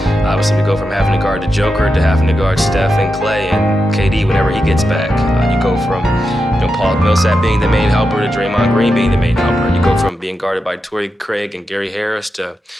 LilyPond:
<<
  \new Staff \with { instrumentName = "Grand piano" } { \time 4/4 \key bes \mixolydian \tempo 4 = 95 <aes' c'' ees'' aes''>8 <ees' aes' c'' ees''>4. r8 <ees' aes' c'' ees''>4. | <f' f''>8 <g' c'' ees'' g''>8 <aes' c'' ees'' aes''>8 <ees' aes' c'' ees''>4. r8 ees''16 des''16 | d''16 ees''16 f''16 ges''16 g''16 aes''16 bes''16 aes''16 g''16 aes''16 bes''16 c'''16 d'''16 ees'''16 c'''16 ces'''16 | bes''16 aes''16 g''16 ges''16 f''16 ees''16 d''16 c''16 d''16 g'16 r4. | }
  \new Staff \with { instrumentName = "Grand piano" } { \time 4/4 \key bes \mixolydian <ees aes c' ees'>4~ <ees aes c' ees'>16 r16 <ees aes c' g''>4 r16 <ees aes c' ees'>4 r16 | <ees aes c' g'>4~ <ees aes c' g'>16 r16 <ees aes c' g''>4 r16 <ees aes c' g'>4 r16 | <d bes c' g'>4~ <d bes c' g'>16 r16 <d bes c' f'>4 r16 <d bes c' d'>4 r16 | <d bes c' bes'>4~ <d bes c' bes'>16 r16 <d bes c' g'>4 r16 <d bes c' f'>8. <ees aes c' g'>8 | }
  \new Staff \with { instrumentName = "Fretless electric bass" } { \clef bass \time 4/4 \key bes \mixolydian aes,,16 aes,,4 r16 aes,,16 r8 aes,,16 r16 c,16 ees,8. aes,,16 | aes,,16 aes,,8 r8. aes,8. g,,16 aes,,16 c,16 r16 ees,16 aes,16 r16 | bes,,16 bes,,4 r16 bes,,16 r8 bes,,16 r16 d,16 f,8. bes,,16 | bes,,16 bes,,8 r8. bes,8. g,,16 bes,,16 d,16 r16 f,16 aes,,16 r16 | }
>>